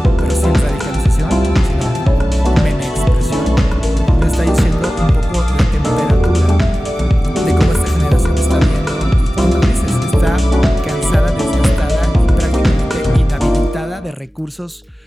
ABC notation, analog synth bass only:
X:1
M:4/4
L:1/16
Q:"Swing 16ths" 1/4=119
K:Bphr
V:1 name="Analog synth bass" clef=bass
D,,4- D,, z2 A,,, z2 C,, D,, C,, D,, z2 | B,,,4- B,,, z2 F,,, z3 B,,, z B,,, A,,, z | C,,4- C,, z2 G,,, z2 _B,,, C,, B,,, C,, z2 | E,,4- E,, z2 B,,, z3 E,, z E,, D,, z |
D,,4- D,, z2 A,,, z2 C,, D,, C,, D,, z2 | B,,,4- B,,, z2 F,,, z3 B,,, z B,,, A,,, z | C,,4- C,, z2 G,,, z2 G,,,2 z4 |]